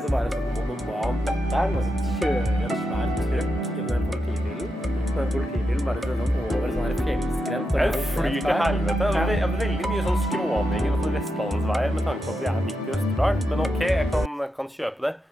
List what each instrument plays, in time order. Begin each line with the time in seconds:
Already playing: felt piano E3 G3 B3 D4 F#4, ambient pad E3 G3 D4 E5, celesta F#5 A5
0.08 sub bass F#1, kick, closed hi-hat
0.31 grand piano D5, cross-stick, closed hi-hat
0.56 closed hi-hat
0.79 sub bass A1, closed hi-hat
1.03 sub bass A1, cross-stick, closed hi-hat
1.27 grand piano G5, closed hi-hat
1.50 closed hi-hat
1.74 sub bass B1, kick
1.98 closed hi-hat
2.22 sub bass B1, grand piano F#5, cross-stick, closed hi-hat
2.46 kick, closed hi-hat
2.69 felt piano E3 G3 B3 D4 F#4, grand piano E5, closed hi-hat
2.93 sub bass B1
3.16 sub bass C2, felt piano E3 A3 C4 D4 G4, ambient pad A3 C4 E4 D5, kick, closed hi-hat
3.41 closed hi-hat
3.65 closed hi-hat
3.89 sub bass D2, kick, closed hi-hat
4.12 cross-stick, closed hi-hat
4.36 closed hi-hat
4.60 sub bass B1, closed hi-hat
4.84 sub bass B1, cross-stick, closed hi-hat
5.07 closed hi-hat
5.31 closed hi-hat
5.55 sub bass C2, kick
5.79 closed hi-hat
6.03 sub bass C2, cross-stick, closed hi-hat
6.26 kick, closed hi-hat
6.50 felt piano E3 A3 C4 D4 G4, kick, closed hi-hat
6.74 sub bass D#1
6.97 sub bass E1, felt piano E3 G3 B3 D4 F#4, ambient pad E3 G3 D4 E5, kick, closed hi-hat
7.22 closed hi-hat
7.46 celesta E5, closed hi-hat
7.70 sub bass F#1, kick, closed hi-hat
7.93 grand piano D5, cross-stick, closed hi-hat
8.17 closed hi-hat
8.41 sub bass A1, closed hi-hat
8.65 sub bass A1, cross-stick, closed hi-hat
8.89 grand piano G5, closed hi-hat
9.12 closed hi-hat
9.36 sub bass B1, kick
9.60 closed hi-hat
9.84 sub bass B1, grand piano B5, cross-stick, closed hi-hat
10.08 kick, closed hi-hat
10.31 felt piano E3 G3 B3 D4 F#4, celesta F#5, grand piano A5, closed hi-hat
10.55 sub bass B1
10.60 celesta A5
10.78 sub bass C2, ambient pad C3 A3 E4 D5, felt piano E3 A3 C4 D4 G4, kick, closed hi-hat
11.03 closed hi-hat
11.27 closed hi-hat
11.51 sub bass D2, closed hi-hat
11.74 cross-stick, closed hi-hat
11.98 closed hi-hat
12.22 sub bass F#2, celesta C5, open hi-hat
12.46 sub bass F#2, closed hi-hat
12.70 closed hi-hat
12.93 sub bass G2, closed hi-hat
13.17 sub bass G2, kick
13.41 sub bass C2, closed hi-hat
13.65 felt piano F#4 A4, cross-stick, closed hi-hat
13.88 sub bass E2, kick, closed hi-hat
14.12 sub bass D#1, felt piano G4 B4, kick, open hi-hat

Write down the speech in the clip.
Så bare sånn monomant etter han, og så kjører en svær trøkk inn i den politibilen. Så den politibilen bare liksom sånn over sånn her fjellskrent. og ned flyr til. Helvete. Det er det er veldig mye sånn skråninger og sånn vestlandsveier med tanke på at vi er midt i Østerdalen. Men ok, jeg kan, kan kjøpe det.